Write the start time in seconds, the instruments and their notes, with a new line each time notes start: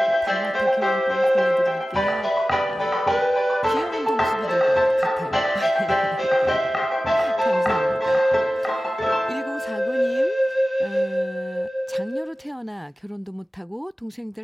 Already playing: pan flute E5
0.00 charango E4 C5 E5 G5
0.12 charango E4 C5 G5
0.27 charango E4 G4 C5 E5 G5, pan flute D5
0.54 charango E4 C5 E5 G5, pan flute C5
0.67 charango E4 C5 G5
0.81 charango E4 G4 C5 E5 G5, pan flute C5
1.10 charango E4 C5 E5 G5, pan flute C5
1.23 charango E4 C5 G5
1.37 charango E4 G4 C5 E5 G5
1.66 charango E4 C5 E5 G5
1.80 charango E4 C5 G5
1.94 charango G4 B4 D5 G5 B5, pan flute D5, bombo low
2.08 bombo rim
2.23 charango B4 D5 G5 B5, pan flute E5
2.37 charango B4 D5 B5
2.49 charango G4 B4 D5 G5 B5, pan flute D5, bombo rim, bombo low
2.79 pan flute A4, charango B4 D5 G5 B5
2.92 charango B4 D5 B5, bombo rim
3.06 charango G4 B4 D5 G5 B5, pan flute B4, bombo low
3.21 bombo rim
3.36 charango B4 D5 G5 B5
3.50 charango B4 D5 B5
3.63 charango E4 A4 C5 E5 A5, pan flute A4, bombo low
3.77 bombo rim
3.91 charango E4 A4 E5 A5, pan flute A4
4.06 charango E4 A4 A5
4.19 charango E4 A4 C5 E5 A5, bombo rim, bombo low
4.42 pan flute D5
4.48 charango E4 A4 E5 A5, pan flute C5
4.61 charango E4 A4 A5, bombo rim
4.76 charango E4 A4 C5 E5 A5, bombo low
4.89 bombo rim
5.03 charango E4 A4 E5 A5, bombo rim
5.19 charango E4 A4 A5
5.31 charango E4 G4 C5 E5 G5, pan flute D5, bombo low
5.45 bombo rim
5.60 charango E4 C5 E5 G5, pan flute E5
5.75 charango E4 C5 G5
5.88 charango E4 G4 C5 E5 G5, pan flute D5, bombo low
6.17 charango E4 C5 E5 G5, pan flute C5
6.31 charango E4 C5 G5, bombo rim
6.45 charango E4 G4 C5 E5 G5, pan flute E5, bombo low
6.75 charango E4 C5 E5 G5, bombo rim
6.91 charango E4 C5 G5
7.04 charango E4 A4 C5 E5 A5, pan flute E5, bombo rim, bombo low
7.19 bombo rim
7.38 charango E4 C5 E5 A5, pan flute C5
7.53 charango E4 C5 A5
7.66 charango E4 A4 C5 E5, pan flute C5, bombo rim, bombo low
7.70 charango A5
8.00 charango E4 C5 E5 A5, pan flute C5
8.15 charango E4 C5 A5, bombo rim
8.31 charango E4 A4 C5 E5 A5, bombo rim, bombo low
8.65 charango E4 C5 E5 A5, bombo rim
8.84 charango E4 C5 A5
8.98 charango A4, pan flute C5, bombo low
9.02 charango E4 E5
9.10 charango C5 A5